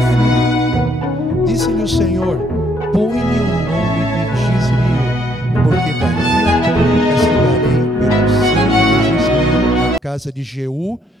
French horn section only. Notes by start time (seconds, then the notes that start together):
0.16 D#4
0.74 B3
1.03 C#4
1.19 D#4
1.32 F#4
1.48 E4
1.78 D#4
1.92 E4
2.22 F#4
2.39 G#4
2.51 A4
2.67 G#4
2.97 F#4
3.10 B3
3.41 C#4
3.56 D#4
3.70 E4
3.86 C#4
4.18 A3
4.32 G#3
6.16 E4
6.76 G#4
7.35 F#4
8.55 E4
9.15 D#4